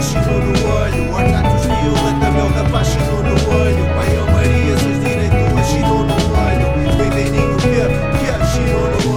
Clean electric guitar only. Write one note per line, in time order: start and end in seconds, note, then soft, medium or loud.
0.28 0.40 B3 medium
0.41 0.66 B3 medium
0.67 0.79 C#4 medium
0.93 1.05 B3 medium
1.18 1.31 B3 medium
1.44 1.69 D4 medium
1.70 1.95 E4 medium
1.96 2.09 E4 medium
2.35 2.47 D4 medium
2.48 2.72 D4 medium
2.74 2.86 E4 medium
3.00 3.12 D4 medium
3.26 3.38 B3 medium
3.51 3.76 B3 loud
3.77 4.01 C#4 medium
4.02 4.15 C#4 medium
4.41 4.53 B3 medium
4.54 4.79 B3 medium
4.80 4.92 C#4 medium
5.06 5.18 B3 medium
5.32 5.44 B3 medium
5.57 5.82 C#4 medium
5.83 6.07 E4 medium
6.09 6.21 E4 medium
6.48 6.59 C#4 medium
6.60 6.85 C#4 medium
6.86 6.98 E4 medium
7.11 7.24 C#4 medium
7.37 7.50 B3 medium
7.63 7.88 B3 loud
7.89 8.14 C#4 medium
8.15 8.27 C#4 medium
8.54 8.66 B3 medium
8.67 8.91 B3 medium
8.92 8.98 C#4 medium